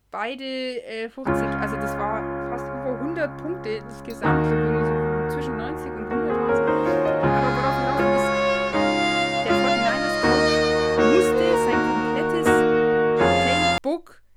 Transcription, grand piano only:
1.25 4.21 C#2 soft
1.25 4.21 C#3 soft
1.25 4.20 G#3 soft
1.25 4.21 C#4 soft
1.25 4.22 F4 soft
4.23 7.19 D#2 soft
4.23 7.19 D#3 soft
4.23 6.06 A#3 soft
4.23 6.07 D#4 soft
4.23 6.07 F#4 medium
6.11 6.29 A#3 soft
6.11 6.28 F#4 soft
6.30 6.48 C4 soft
6.30 6.47 G#4 soft
6.49 6.66 C#4 soft
6.49 6.66 A#4 medium
6.67 6.85 D#4 soft
6.67 6.85 C5 soft
6.86 7.04 F4 soft
6.86 7.03 C#5 soft
7.05 7.41 F#4 soft
7.05 7.40 D#5 soft
7.23 10.19 C#2 soft
7.23 10.19 C#3 soft
7.23 7.94 G#3 medium
7.23 7.95 C#4 soft
7.23 7.95 F4 medium
7.97 8.69 G#3 soft
7.97 8.70 C#4 soft
7.97 8.70 F4 medium
8.73 9.45 G#3 soft
8.73 9.45 C#4 soft
8.73 9.45 D#4 medium
9.48 10.19 G#3 medium
9.48 10.19 C#4 soft
9.48 10.20 F4 medium
10.23 13.16 D#2 soft
10.23 13.16 D#3 soft
10.23 10.94 A#3 medium
10.23 10.94 D#4 soft
10.23 10.95 F#4 medium
10.98 11.68 A#3 medium
10.98 11.69 D#4 soft
10.98 11.69 F#4 medium
11.71 12.42 A#3 soft
11.71 12.42 D#4 soft
11.71 12.43 F#4 medium
12.46 13.16 A#3 medium
12.46 13.16 D#4 medium
12.46 13.17 F#4 medium
13.20 13.78 F1 soft
13.20 13.78 F2 soft
13.20 13.78 C#4 medium
13.20 13.78 F4 medium
13.20 13.78 G#4 medium

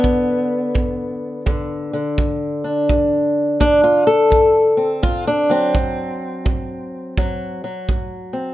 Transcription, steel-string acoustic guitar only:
0.00 1.46 D3 soft
0.00 1.95 B3 loud
0.04 0.70 G2 medium
0.75 1.41 G2 medium
1.46 2.13 G2 medium
1.46 1.92 D3 soft
1.93 5.75 D3 soft
2.18 2.84 G2 medium
2.64 3.61 D4 medium
2.90 3.56 D2 medium
3.60 4.27 D2 medium
3.60 3.83 D4 loud
3.84 4.06 F4 medium
4.07 5.03 A4 medium
4.30 4.97 D2 medium
4.77 5.50 C4 soft
5.03 5.69 D2 medium
5.03 5.27 F4 medium
5.27 5.51 D4 medium
5.50 7.17 F#3 soft
5.50 7.65 C4 loud
5.75 6.41 D2 medium
6.45 7.12 D2 medium
7.18 7.83 D2 medium
7.18 7.63 F#3 medium
7.64 8.54 F#3 soft
7.89 8.54 D2 medium
8.33 8.54 C4 soft

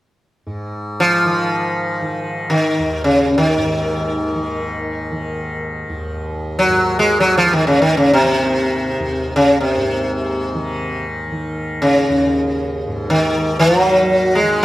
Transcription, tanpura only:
0.46 3.56 G#2 soft
1.25 2.02 D#3 soft
2.02 4.34 D#3 soft
2.79 5.89 D#2 soft
3.57 6.67 G#2 soft
4.34 5.11 D#3 soft
5.11 7.45 D#3 soft
5.89 8.99 D#2 soft
6.67 9.76 G#2 soft
7.45 8.23 D#3 soft
8.23 10.54 D#3 soft
8.99 12.08 D#2 soft
9.77 12.86 G#2 soft
10.54 11.32 D#3 soft
11.32 13.65 D#3 soft
12.09 14.64 D#2 soft
12.87 14.64 G#2 medium
13.65 14.42 D#3 medium
14.42 14.64 D#3 medium

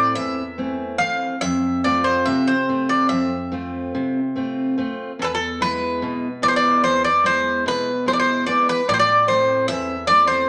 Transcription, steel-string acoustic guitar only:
0.00 0.13 A2 medium
0.00 0.41 A3 soft
0.00 0.41 C4 soft
0.00 0.41 E4 soft
0.16 0.98 E2 medium
0.58 1.26 E3 medium
0.58 0.99 A3 soft
0.58 1.00 C4 soft
1.00 1.34 A3 soft
1.00 1.35 C4 soft
1.42 2.24 F2 medium
1.85 2.52 A3 medium
1.85 2.52 C4 soft
1.85 2.53 F4 medium
2.27 3.08 C3 medium
2.69 3.36 A3 medium
2.69 3.36 C4 soft
2.69 3.36 F4 medium
3.10 3.91 F2 medium
3.52 4.19 A3 medium
3.52 4.19 C4 soft
3.52 4.19 F4 soft
3.95 4.75 C3 medium
4.36 4.77 A3 soft
4.36 4.77 C4 soft
4.36 4.77 F4 soft
4.78 5.11 A3 medium
4.78 5.11 C4 soft
4.78 5.11 F4 medium
5.19 5.99 E2 medium
5.61 6.27 G#3 medium
5.61 6.27 B3 soft
5.61 6.27 E4 soft
6.02 6.82 B2 medium
6.42 7.08 G#3 soft
6.42 7.08 B3 soft
6.42 7.09 E4 medium
6.84 7.64 E2 medium
7.24 7.90 G#3 medium
7.24 7.90 E4 medium
7.66 8.45 B2 medium
8.06 8.46 G#3 soft
8.06 8.47 E4 soft
8.47 8.80 G#3 soft
8.47 8.80 B3 soft
8.47 8.81 E4 medium
8.88 9.67 A2 medium
9.29 9.94 A3 medium
9.29 9.94 C4 soft
9.29 9.94 E4 soft
9.69 10.47 E2 medium
10.09 10.48 A3 medium
10.09 10.48 C4 soft
10.09 10.48 E4 medium

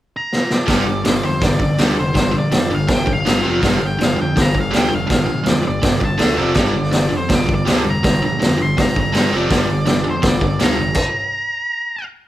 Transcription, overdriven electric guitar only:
0.66 0.84 G2 medium
0.66 0.84 D3 loud
0.66 0.85 G3 medium
0.87 1.03 G2 medium
0.87 1.03 D3 medium
1.05 1.21 G2 medium
1.05 1.21 D3 medium
1.23 1.40 G2 medium
1.23 1.40 D3 medium
1.42 1.58 G2 medium
1.42 1.58 D3 medium
1.59 1.76 G2 medium
1.59 1.76 D3 medium
1.78 1.95 G2 loud
1.78 1.95 D3 loud
1.78 1.96 G3 medium
1.96 2.13 G2 medium
1.96 2.13 D3 medium
2.14 2.31 G2 medium
2.14 2.31 D3 medium
2.32 2.49 G2 medium
2.32 2.49 D3 medium
2.52 2.69 G2 medium
2.52 2.69 D3 medium
2.71 2.87 G2 medium
2.71 2.87 D3 medium
2.88 3.05 G2 medium
2.88 3.05 D3 medium
3.06 3.23 G2 medium
3.06 3.23 D3 medium
3.25 3.42 G2 medium
3.25 3.43 D3 medium
3.25 3.43 G3 medium
3.43 3.60 F2 medium
3.43 3.61 C3 loud
3.43 3.61 F3 medium
3.61 3.78 G2 medium
3.61 3.79 D3 loud
3.61 3.80 G3 loud
3.80 3.97 G2 medium
3.80 3.97 D3 medium
3.98 4.15 G2 medium
3.98 4.15 D3 medium
4.16 4.33 G2 medium
4.16 4.33 D3 medium
4.36 4.52 G2 medium
4.36 4.52 D3 medium
4.55 4.70 G2 medium
4.55 4.70 D3 medium
4.71 4.88 G2 medium
4.71 4.89 D3 medium
4.71 4.90 G3 medium
4.90 5.06 G2 medium
4.90 5.06 D3 medium
5.07 5.25 G2 medium
5.07 5.25 D3 medium
5.26 5.44 G2 medium
5.26 5.44 D3 medium
5.45 5.62 G2 medium
5.45 5.62 D3 medium
5.63 5.80 G2 medium
5.63 5.81 D3 medium
5.82 5.99 G2 medium
5.82 5.99 D3 medium
6.00 6.17 G2 medium
6.00 6.17 D3 medium
6.18 6.36 D3 medium
6.18 6.37 A3 medium
6.18 6.37 D4 medium
6.36 6.54 F2 medium
6.36 6.55 C3 medium
6.36 6.55 F3 loud
6.54 6.73 G2 medium
6.54 6.73 D3 loud
6.54 6.73 G3 loud
6.74 6.90 G2 medium
6.74 6.90 D3 medium
6.91 7.08 G2 medium
6.91 7.09 D3 medium
7.09 7.27 G2 medium
7.09 7.27 D3 medium
7.29 7.45 G2 medium
7.29 7.46 D3 medium
7.46 7.64 G2 medium
7.46 7.64 D3 medium
7.66 7.83 G2 medium
7.66 7.83 D3 loud
7.66 7.84 G3 medium
7.84 8.01 G2 medium
7.84 8.01 D3 medium
8.03 8.20 G2 medium
8.03 8.20 D3 medium
8.22 8.38 G2 medium
8.22 8.38 D3 medium
8.40 8.56 G2 medium
8.40 8.57 D3 medium
8.58 8.75 G2 medium
8.58 8.75 D3 medium
8.77 8.93 G2 medium
8.77 8.93 D3 medium
8.96 9.11 G2 medium
8.96 9.12 D3 medium
9.12 9.30 G2 medium
9.12 9.30 D3 medium
9.12 9.31 G3 loud
9.31 9.48 F2 medium
9.31 9.49 C3 medium
9.31 9.49 F3 loud
9.50 9.66 G2 medium
9.50 9.66 D3 loud
9.50 9.68 G3 loud
9.67 9.84 G2 medium
9.67 9.84 D3 medium
9.86 10.03 G2 medium
9.86 10.03 D3 medium
10.04 10.21 G2 medium
10.04 10.21 D3 medium
10.22 10.39 G2 medium
10.22 10.39 D3 medium
10.41 10.58 G2 medium
10.41 10.58 D3 medium
10.60 10.77 G2 medium
10.60 10.77 D3 medium
10.60 10.77 G3 medium
10.78 10.94 G2 medium
10.78 10.94 D3 medium

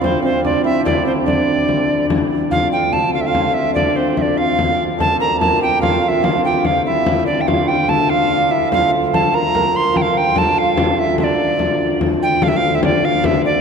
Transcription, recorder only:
0.03 0.22 C5 medium
0.24 0.43 C5 medium
0.45 0.64 D5 medium
0.65 0.84 E5 loud
0.86 1.05 D5 medium
1.06 1.12 C5 medium
1.27 2.06 D5 medium
2.51 2.71 F5 medium
2.72 2.94 G5 medium
2.93 3.13 A5 medium
3.14 3.22 F5 medium
3.21 3.28 E5 medium
3.27 3.55 F5 medium
3.54 3.74 E5 medium
3.74 3.98 D5 medium
3.96 4.19 C5 medium
4.17 4.23 E5 medium
4.22 4.39 D5 medium
4.37 4.84 F5 medium
5.00 5.19 A5 medium
5.20 5.39 A#5 medium
5.40 5.60 A5 medium
5.62 5.81 G5 medium
5.82 6.03 F5 medium
6.03 6.09 F5 medium
6.08 6.26 E5 medium
6.24 6.44 F5 medium
6.45 6.67 G5 medium
6.66 6.85 F5 medium
6.86 7.24 E5 medium
7.26 7.43 D5 medium
7.41 7.49 G5 medium
7.47 7.69 F5 medium
7.68 7.91 G5 medium
7.89 8.11 A5 medium
8.10 8.53 F5 loud
8.51 8.71 E5 medium
8.72 8.91 F5 medium
9.14 9.36 A5 medium
9.35 9.78 A#5 loud
9.76 9.98 C6 loud
9.97 10.03 G5 medium
10.02 10.19 F5 medium
10.17 10.40 G5 medium
10.38 10.60 A5 medium
10.58 11.01 F5 medium
10.99 11.19 E5 loud
11.20 11.97 D5 medium
11.20 11.25 E5 medium
12.23 12.45 G5 medium
12.43 12.50 F5 loud
12.48 12.58 E5 medium
12.56 12.77 F5 loud
12.75 12.84 E5 medium
12.84 13.06 D5 medium
13.05 13.27 F5 loud
13.25 13.45 E5 loud
13.45 13.61 D5 loud

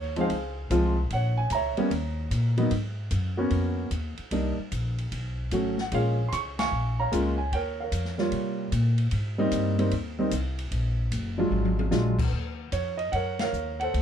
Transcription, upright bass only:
0.00 0.29 D#2 medium
0.29 0.69 C#2 medium
0.70 1.09 C2 medium
1.11 1.50 A#1 medium
1.50 1.75 C#2 medium
1.78 muted upright bass stroke soft
1.90 2.30 D#2 medium
2.31 2.70 A#2 medium
2.71 3.10 G#2 medium
3.11 3.50 F#2 loud
3.51 3.90 F2 medium
3.91 4.16 D#2 medium
4.19 muted upright bass stroke soft
4.31 4.56 C2 medium
4.58 muted upright bass stroke soft
4.72 5.11 A#1 medium
5.12 5.51 B1 medium
5.52 5.91 G#1 medium
5.92 6.31 A#1 medium
6.32 6.71 C#2 medium
6.71 7.11 A#1 medium
7.12 7.51 C#2 medium
7.52 7.91 D#2 medium
7.92 8.31 F2 medium
8.31 8.71 C3 medium
8.72 9.11 A#2 medium
9.12 9.51 G#2 medium
9.51 9.91 G2 medium
9.92 10.31 D#2 medium
10.32 10.71 C2 medium
10.71 11.11 A#1 medium
11.11 11.50 F#1 medium
11.50 11.90 G#1 medium
11.92 12.31 A#1 medium
12.32 12.71 D#2 medium
12.72 13.11 F2 medium
13.12 13.52 F#2 medium
13.53 13.92 D#2 medium
13.94 14.02 D2 medium

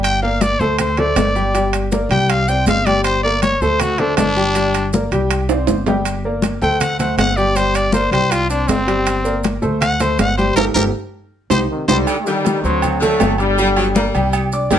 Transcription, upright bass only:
0.00 0.54 G1 medium
0.59 1.12 D2 loud
1.16 2.04 G1 medium
2.09 2.62 C2 loud
2.66 3.55 G1 loud
3.61 4.13 D2 medium
4.18 5.06 G1 medium
5.11 5.64 C2 medium
5.67 6.56 G1 medium
6.62 7.14 D2 medium
7.17 8.06 G1 medium
8.11 8.64 C2 medium
8.69 9.57 G1 medium
9.63 10.15 D2 medium
10.18 10.54 G1 loud
10.56 10.70 G1 medium
10.75 10.89 G1 loud
11.50 11.64 C2 loud
11.88 12.02 C2 loud
12.64 13.16 D2 medium
13.21 14.08 G1 medium
14.15 14.67 C2 medium
14.70 14.78 G1 loud

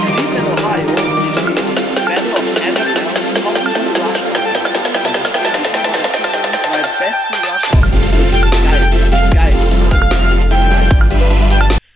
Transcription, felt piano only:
0.07 0.16 D#3 medium
0.07 0.17 D4 medium
0.07 0.17 F4 medium
0.07 0.17 G4 medium
0.37 0.65 D#3 loud
0.37 0.65 D4 medium
0.37 0.66 F4 medium
0.37 0.66 G4 loud
0.67 0.75 D#3 medium
0.67 0.75 D4 medium
0.67 0.76 F4 medium
0.67 0.76 G4 loud
0.76 1.05 D#3 medium
0.76 1.05 D4 medium
0.76 1.05 F4 medium
0.76 1.06 G4 medium
1.07 1.34 D#3 medium
1.07 1.35 D4 medium
1.07 1.35 F4 medium
1.07 1.35 G4 medium

